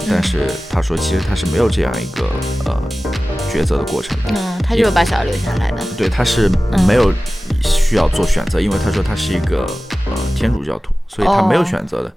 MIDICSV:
0, 0, Header, 1, 4, 480
1, 0, Start_track
1, 0, Tempo, 483871
1, 1683, Time_signature, 4, 2, 24, 8
1, 10483, End_track
2, 0, Start_track
2, 0, Title_t, "Upright piano"
2, 0, Program_c, 0, 0
2, 383, Note_on_c, 0, 51, 90
2, 383, Note_on_c, 0, 63, 85
2, 383, Note_on_c, 0, 67, 85
2, 383, Note_on_c, 0, 70, 82
2, 383, Note_on_c, 0, 75, 100
2, 475, Note_off_c, 0, 51, 0
2, 475, Note_off_c, 0, 63, 0
2, 475, Note_off_c, 0, 67, 0
2, 475, Note_off_c, 0, 70, 0
2, 476, Note_off_c, 0, 75, 0
2, 964, Note_on_c, 0, 51, 76
2, 964, Note_on_c, 0, 63, 68
2, 964, Note_on_c, 0, 67, 68
2, 964, Note_on_c, 0, 70, 69
2, 964, Note_on_c, 0, 72, 85
2, 1550, Note_off_c, 0, 51, 0
2, 1550, Note_off_c, 0, 63, 0
2, 1550, Note_off_c, 0, 67, 0
2, 1550, Note_off_c, 0, 70, 0
2, 1550, Note_off_c, 0, 72, 0
2, 1582, Note_on_c, 0, 63, 78
2, 1582, Note_on_c, 0, 67, 78
2, 1582, Note_on_c, 0, 70, 79
2, 1583, Note_on_c, 0, 48, 86
2, 1583, Note_on_c, 0, 74, 93
2, 1671, Note_off_c, 0, 48, 0
2, 1671, Note_off_c, 0, 63, 0
2, 1671, Note_off_c, 0, 67, 0
2, 1671, Note_off_c, 0, 70, 0
2, 1671, Note_off_c, 0, 74, 0
2, 1823, Note_on_c, 0, 48, 83
2, 1823, Note_on_c, 0, 63, 75
2, 1823, Note_on_c, 0, 67, 73
2, 1823, Note_on_c, 0, 70, 75
2, 1823, Note_on_c, 0, 72, 87
2, 1915, Note_off_c, 0, 48, 0
2, 1915, Note_off_c, 0, 63, 0
2, 1915, Note_off_c, 0, 67, 0
2, 1915, Note_off_c, 0, 70, 0
2, 1915, Note_off_c, 0, 72, 0
2, 2303, Note_on_c, 0, 48, 78
2, 2303, Note_on_c, 0, 63, 74
2, 2303, Note_on_c, 0, 67, 73
2, 2303, Note_on_c, 0, 70, 72
2, 2303, Note_on_c, 0, 72, 87
2, 2469, Note_off_c, 0, 48, 0
2, 2469, Note_off_c, 0, 63, 0
2, 2469, Note_off_c, 0, 67, 0
2, 2469, Note_off_c, 0, 70, 0
2, 2469, Note_off_c, 0, 72, 0
2, 2642, Note_on_c, 0, 48, 73
2, 2642, Note_on_c, 0, 63, 68
2, 2642, Note_on_c, 0, 67, 68
2, 2642, Note_on_c, 0, 70, 68
2, 2642, Note_on_c, 0, 72, 82
2, 2829, Note_off_c, 0, 67, 0
2, 2830, Note_off_c, 0, 48, 0
2, 2830, Note_off_c, 0, 63, 0
2, 2830, Note_off_c, 0, 70, 0
2, 2830, Note_off_c, 0, 72, 0
2, 3021, Note_on_c, 0, 63, 78
2, 3022, Note_on_c, 0, 48, 83
2, 3022, Note_on_c, 0, 67, 78
2, 3022, Note_on_c, 0, 70, 79
2, 3022, Note_on_c, 0, 72, 93
2, 3229, Note_off_c, 0, 48, 0
2, 3229, Note_off_c, 0, 63, 0
2, 3229, Note_off_c, 0, 67, 0
2, 3229, Note_off_c, 0, 70, 0
2, 3229, Note_off_c, 0, 72, 0
2, 3262, Note_on_c, 0, 63, 83
2, 3262, Note_on_c, 0, 67, 77
2, 3262, Note_on_c, 0, 70, 78
2, 3262, Note_on_c, 0, 74, 96
2, 3339, Note_off_c, 0, 63, 0
2, 3339, Note_off_c, 0, 67, 0
2, 3339, Note_off_c, 0, 70, 0
2, 3339, Note_off_c, 0, 74, 0
2, 3362, Note_on_c, 0, 55, 76
2, 3362, Note_on_c, 0, 65, 67
2, 3362, Note_on_c, 0, 67, 69
2, 3362, Note_on_c, 0, 70, 71
2, 3362, Note_on_c, 0, 74, 82
2, 3491, Note_off_c, 0, 55, 0
2, 3491, Note_off_c, 0, 65, 0
2, 3491, Note_off_c, 0, 67, 0
2, 3491, Note_off_c, 0, 70, 0
2, 3491, Note_off_c, 0, 74, 0
2, 3741, Note_on_c, 0, 65, 77
2, 3741, Note_on_c, 0, 67, 74
2, 3741, Note_on_c, 0, 74, 94
2, 3742, Note_on_c, 0, 55, 84
2, 3742, Note_on_c, 0, 70, 79
2, 3834, Note_off_c, 0, 67, 0
2, 3835, Note_off_c, 0, 55, 0
2, 3835, Note_off_c, 0, 65, 0
2, 3835, Note_off_c, 0, 70, 0
2, 3835, Note_off_c, 0, 74, 0
2, 4222, Note_on_c, 0, 55, 92
2, 4222, Note_on_c, 0, 67, 83
2, 4222, Note_on_c, 0, 70, 85
2, 4222, Note_on_c, 0, 77, 100
2, 4223, Note_on_c, 0, 65, 85
2, 4315, Note_off_c, 0, 55, 0
2, 4315, Note_off_c, 0, 65, 0
2, 4315, Note_off_c, 0, 67, 0
2, 4315, Note_off_c, 0, 70, 0
2, 4315, Note_off_c, 0, 77, 0
2, 4803, Note_on_c, 0, 55, 75
2, 4803, Note_on_c, 0, 65, 72
2, 4803, Note_on_c, 0, 67, 71
2, 4803, Note_on_c, 0, 70, 70
2, 4803, Note_on_c, 0, 72, 83
2, 5271, Note_off_c, 0, 55, 0
2, 5271, Note_off_c, 0, 65, 0
2, 5271, Note_off_c, 0, 67, 0
2, 5271, Note_off_c, 0, 70, 0
2, 5271, Note_off_c, 0, 72, 0
2, 5421, Note_on_c, 0, 58, 89
2, 5421, Note_on_c, 0, 65, 78
2, 5421, Note_on_c, 0, 69, 79
2, 5421, Note_on_c, 0, 74, 95
2, 5422, Note_on_c, 0, 70, 78
2, 5514, Note_off_c, 0, 58, 0
2, 5514, Note_off_c, 0, 65, 0
2, 5515, Note_off_c, 0, 69, 0
2, 5515, Note_off_c, 0, 70, 0
2, 5515, Note_off_c, 0, 74, 0
2, 5661, Note_on_c, 0, 65, 76
2, 5662, Note_on_c, 0, 58, 83
2, 5662, Note_on_c, 0, 69, 74
2, 5662, Note_on_c, 0, 70, 73
2, 5662, Note_on_c, 0, 74, 92
2, 5755, Note_off_c, 0, 58, 0
2, 5755, Note_off_c, 0, 65, 0
2, 5755, Note_off_c, 0, 69, 0
2, 5755, Note_off_c, 0, 70, 0
2, 5755, Note_off_c, 0, 74, 0
2, 6141, Note_on_c, 0, 65, 73
2, 6142, Note_on_c, 0, 58, 78
2, 6142, Note_on_c, 0, 69, 73
2, 6142, Note_on_c, 0, 70, 74
2, 6142, Note_on_c, 0, 74, 87
2, 6309, Note_off_c, 0, 58, 0
2, 6309, Note_off_c, 0, 65, 0
2, 6309, Note_off_c, 0, 69, 0
2, 6309, Note_off_c, 0, 70, 0
2, 6309, Note_off_c, 0, 74, 0
2, 6482, Note_on_c, 0, 65, 70
2, 6482, Note_on_c, 0, 69, 69
2, 6482, Note_on_c, 0, 70, 68
2, 6482, Note_on_c, 0, 74, 80
2, 6483, Note_on_c, 0, 58, 74
2, 6670, Note_off_c, 0, 58, 0
2, 6670, Note_off_c, 0, 65, 0
2, 6670, Note_off_c, 0, 69, 0
2, 6670, Note_off_c, 0, 70, 0
2, 6670, Note_off_c, 0, 74, 0
2, 6862, Note_on_c, 0, 58, 81
2, 6862, Note_on_c, 0, 74, 88
2, 6863, Note_on_c, 0, 65, 74
2, 6863, Note_on_c, 0, 69, 71
2, 6863, Note_on_c, 0, 70, 74
2, 7029, Note_off_c, 0, 58, 0
2, 7029, Note_off_c, 0, 65, 0
2, 7029, Note_off_c, 0, 69, 0
2, 7029, Note_off_c, 0, 70, 0
2, 7029, Note_off_c, 0, 74, 0
2, 7582, Note_on_c, 0, 51, 83
2, 7582, Note_on_c, 0, 67, 78
2, 7582, Note_on_c, 0, 70, 78
2, 7582, Note_on_c, 0, 74, 92
2, 7583, Note_on_c, 0, 63, 76
2, 7675, Note_off_c, 0, 51, 0
2, 7675, Note_off_c, 0, 63, 0
2, 7675, Note_off_c, 0, 67, 0
2, 7675, Note_off_c, 0, 70, 0
2, 7675, Note_off_c, 0, 74, 0
2, 8062, Note_on_c, 0, 51, 92
2, 8062, Note_on_c, 0, 63, 83
2, 8062, Note_on_c, 0, 67, 83
2, 8062, Note_on_c, 0, 70, 82
2, 8062, Note_on_c, 0, 75, 101
2, 8155, Note_off_c, 0, 51, 0
2, 8155, Note_off_c, 0, 63, 0
2, 8155, Note_off_c, 0, 67, 0
2, 8155, Note_off_c, 0, 70, 0
2, 8155, Note_off_c, 0, 75, 0
2, 8644, Note_on_c, 0, 51, 74
2, 8644, Note_on_c, 0, 63, 69
2, 8644, Note_on_c, 0, 67, 70
2, 8644, Note_on_c, 0, 70, 70
2, 8644, Note_on_c, 0, 72, 84
2, 9230, Note_off_c, 0, 51, 0
2, 9230, Note_off_c, 0, 63, 0
2, 9230, Note_off_c, 0, 67, 0
2, 9230, Note_off_c, 0, 70, 0
2, 9230, Note_off_c, 0, 72, 0
2, 9263, Note_on_c, 0, 48, 89
2, 9263, Note_on_c, 0, 63, 77
2, 9263, Note_on_c, 0, 67, 81
2, 9263, Note_on_c, 0, 70, 78
2, 9263, Note_on_c, 0, 74, 95
2, 9351, Note_off_c, 0, 48, 0
2, 9351, Note_off_c, 0, 63, 0
2, 9351, Note_off_c, 0, 67, 0
2, 9351, Note_off_c, 0, 70, 0
2, 9351, Note_off_c, 0, 74, 0
2, 9502, Note_on_c, 0, 72, 89
2, 9503, Note_on_c, 0, 48, 81
2, 9503, Note_on_c, 0, 63, 73
2, 9503, Note_on_c, 0, 67, 76
2, 9503, Note_on_c, 0, 70, 74
2, 9595, Note_off_c, 0, 48, 0
2, 9595, Note_off_c, 0, 63, 0
2, 9595, Note_off_c, 0, 67, 0
2, 9595, Note_off_c, 0, 70, 0
2, 9595, Note_off_c, 0, 72, 0
2, 9982, Note_on_c, 0, 48, 80
2, 9982, Note_on_c, 0, 63, 73
2, 9982, Note_on_c, 0, 67, 72
2, 9982, Note_on_c, 0, 70, 74
2, 9982, Note_on_c, 0, 72, 87
2, 10149, Note_off_c, 0, 48, 0
2, 10149, Note_off_c, 0, 63, 0
2, 10149, Note_off_c, 0, 67, 0
2, 10149, Note_off_c, 0, 70, 0
2, 10149, Note_off_c, 0, 72, 0
2, 10322, Note_on_c, 0, 48, 76
2, 10322, Note_on_c, 0, 63, 68
2, 10322, Note_on_c, 0, 67, 69
2, 10322, Note_on_c, 0, 70, 69
2, 10322, Note_on_c, 0, 72, 83
2, 10483, Note_off_c, 0, 48, 0
2, 10483, Note_off_c, 0, 63, 0
2, 10483, Note_off_c, 0, 67, 0
2, 10483, Note_off_c, 0, 70, 0
2, 10483, Note_off_c, 0, 72, 0
2, 10483, End_track
3, 0, Start_track
3, 0, Title_t, "Analog synth bass"
3, 0, Program_c, 1, 38
3, 383, Note_on_c, 1, 39, 95
3, 455, Note_off_c, 1, 39, 0
3, 963, Note_on_c, 1, 39, 97
3, 1555, Note_off_c, 1, 39, 0
3, 1582, Note_on_c, 1, 39, 96
3, 1794, Note_off_c, 1, 39, 0
3, 1823, Note_on_c, 1, 36, 96
3, 1895, Note_off_c, 1, 36, 0
3, 2302, Note_on_c, 1, 36, 95
3, 2623, Note_off_c, 1, 36, 0
3, 2643, Note_on_c, 1, 36, 96
3, 2995, Note_off_c, 1, 36, 0
3, 3022, Note_on_c, 1, 36, 97
3, 3235, Note_off_c, 1, 36, 0
3, 3262, Note_on_c, 1, 36, 94
3, 3343, Note_off_c, 1, 36, 0
3, 3363, Note_on_c, 1, 31, 97
3, 3463, Note_off_c, 1, 31, 0
3, 3743, Note_on_c, 1, 31, 99
3, 3815, Note_off_c, 1, 31, 0
3, 4222, Note_on_c, 1, 31, 93
3, 4295, Note_off_c, 1, 31, 0
3, 4802, Note_on_c, 1, 31, 96
3, 5394, Note_off_c, 1, 31, 0
3, 5421, Note_on_c, 1, 34, 97
3, 5634, Note_off_c, 1, 34, 0
3, 5661, Note_on_c, 1, 34, 100
3, 5734, Note_off_c, 1, 34, 0
3, 6141, Note_on_c, 1, 34, 95
3, 6462, Note_off_c, 1, 34, 0
3, 6483, Note_on_c, 1, 34, 94
3, 6834, Note_off_c, 1, 34, 0
3, 6862, Note_on_c, 1, 34, 94
3, 7001, Note_off_c, 1, 34, 0
3, 7582, Note_on_c, 1, 39, 99
3, 7655, Note_off_c, 1, 39, 0
3, 8062, Note_on_c, 1, 39, 94
3, 8135, Note_off_c, 1, 39, 0
3, 8643, Note_on_c, 1, 39, 93
3, 9235, Note_off_c, 1, 39, 0
3, 9262, Note_on_c, 1, 39, 95
3, 9475, Note_off_c, 1, 39, 0
3, 9502, Note_on_c, 1, 36, 99
3, 9575, Note_off_c, 1, 36, 0
3, 9982, Note_on_c, 1, 36, 98
3, 10303, Note_off_c, 1, 36, 0
3, 10323, Note_on_c, 1, 36, 98
3, 10483, Note_off_c, 1, 36, 0
3, 10483, End_track
4, 0, Start_track
4, 0, Title_t, "Drums"
4, 4, Note_on_c, 9, 46, 102
4, 103, Note_off_c, 9, 46, 0
4, 239, Note_on_c, 9, 39, 120
4, 244, Note_on_c, 9, 36, 113
4, 338, Note_off_c, 9, 39, 0
4, 343, Note_off_c, 9, 36, 0
4, 483, Note_on_c, 9, 46, 106
4, 583, Note_off_c, 9, 46, 0
4, 724, Note_on_c, 9, 36, 115
4, 823, Note_off_c, 9, 36, 0
4, 963, Note_on_c, 9, 46, 104
4, 1062, Note_off_c, 9, 46, 0
4, 1198, Note_on_c, 9, 39, 123
4, 1203, Note_on_c, 9, 36, 114
4, 1298, Note_off_c, 9, 39, 0
4, 1303, Note_off_c, 9, 36, 0
4, 1443, Note_on_c, 9, 46, 102
4, 1542, Note_off_c, 9, 46, 0
4, 1683, Note_on_c, 9, 36, 120
4, 1782, Note_off_c, 9, 36, 0
4, 1923, Note_on_c, 9, 46, 101
4, 2022, Note_off_c, 9, 46, 0
4, 2158, Note_on_c, 9, 39, 124
4, 2163, Note_on_c, 9, 36, 120
4, 2257, Note_off_c, 9, 39, 0
4, 2262, Note_off_c, 9, 36, 0
4, 2402, Note_on_c, 9, 46, 106
4, 2502, Note_off_c, 9, 46, 0
4, 2643, Note_on_c, 9, 36, 123
4, 2742, Note_off_c, 9, 36, 0
4, 2883, Note_on_c, 9, 46, 109
4, 2982, Note_off_c, 9, 46, 0
4, 3118, Note_on_c, 9, 39, 122
4, 3123, Note_on_c, 9, 36, 118
4, 3217, Note_off_c, 9, 39, 0
4, 3222, Note_off_c, 9, 36, 0
4, 3362, Note_on_c, 9, 46, 105
4, 3461, Note_off_c, 9, 46, 0
4, 3603, Note_on_c, 9, 36, 126
4, 3702, Note_off_c, 9, 36, 0
4, 3843, Note_on_c, 9, 46, 105
4, 3942, Note_off_c, 9, 46, 0
4, 4077, Note_on_c, 9, 39, 117
4, 4083, Note_on_c, 9, 36, 120
4, 4177, Note_off_c, 9, 39, 0
4, 4182, Note_off_c, 9, 36, 0
4, 4322, Note_on_c, 9, 46, 108
4, 4421, Note_off_c, 9, 46, 0
4, 4563, Note_on_c, 9, 36, 126
4, 4662, Note_off_c, 9, 36, 0
4, 4802, Note_on_c, 9, 46, 109
4, 4901, Note_off_c, 9, 46, 0
4, 5037, Note_on_c, 9, 39, 122
4, 5043, Note_on_c, 9, 36, 122
4, 5137, Note_off_c, 9, 39, 0
4, 5142, Note_off_c, 9, 36, 0
4, 5282, Note_on_c, 9, 46, 108
4, 5382, Note_off_c, 9, 46, 0
4, 5522, Note_on_c, 9, 36, 123
4, 5622, Note_off_c, 9, 36, 0
4, 5762, Note_on_c, 9, 46, 107
4, 5861, Note_off_c, 9, 46, 0
4, 5997, Note_on_c, 9, 39, 114
4, 6003, Note_on_c, 9, 36, 120
4, 6097, Note_off_c, 9, 39, 0
4, 6102, Note_off_c, 9, 36, 0
4, 6242, Note_on_c, 9, 46, 110
4, 6342, Note_off_c, 9, 46, 0
4, 6483, Note_on_c, 9, 36, 124
4, 6582, Note_off_c, 9, 36, 0
4, 6722, Note_on_c, 9, 46, 104
4, 6821, Note_off_c, 9, 46, 0
4, 6958, Note_on_c, 9, 39, 116
4, 6963, Note_on_c, 9, 36, 118
4, 7057, Note_off_c, 9, 39, 0
4, 7062, Note_off_c, 9, 36, 0
4, 7203, Note_on_c, 9, 46, 107
4, 7302, Note_off_c, 9, 46, 0
4, 7443, Note_on_c, 9, 36, 120
4, 7542, Note_off_c, 9, 36, 0
4, 7683, Note_on_c, 9, 46, 99
4, 7782, Note_off_c, 9, 46, 0
4, 7918, Note_on_c, 9, 39, 108
4, 7923, Note_on_c, 9, 36, 114
4, 8018, Note_off_c, 9, 39, 0
4, 8022, Note_off_c, 9, 36, 0
4, 8163, Note_on_c, 9, 46, 105
4, 8263, Note_off_c, 9, 46, 0
4, 8403, Note_on_c, 9, 36, 119
4, 8404, Note_on_c, 9, 26, 78
4, 8502, Note_off_c, 9, 36, 0
4, 8503, Note_off_c, 9, 26, 0
4, 8643, Note_on_c, 9, 46, 100
4, 8743, Note_off_c, 9, 46, 0
4, 8879, Note_on_c, 9, 39, 113
4, 8883, Note_on_c, 9, 36, 116
4, 8978, Note_off_c, 9, 39, 0
4, 8982, Note_off_c, 9, 36, 0
4, 9124, Note_on_c, 9, 46, 105
4, 9223, Note_off_c, 9, 46, 0
4, 9363, Note_on_c, 9, 36, 115
4, 9462, Note_off_c, 9, 36, 0
4, 9603, Note_on_c, 9, 46, 96
4, 9703, Note_off_c, 9, 46, 0
4, 9838, Note_on_c, 9, 39, 111
4, 9843, Note_on_c, 9, 36, 108
4, 9937, Note_off_c, 9, 39, 0
4, 9942, Note_off_c, 9, 36, 0
4, 10082, Note_on_c, 9, 46, 104
4, 10182, Note_off_c, 9, 46, 0
4, 10323, Note_on_c, 9, 36, 114
4, 10422, Note_off_c, 9, 36, 0
4, 10483, End_track
0, 0, End_of_file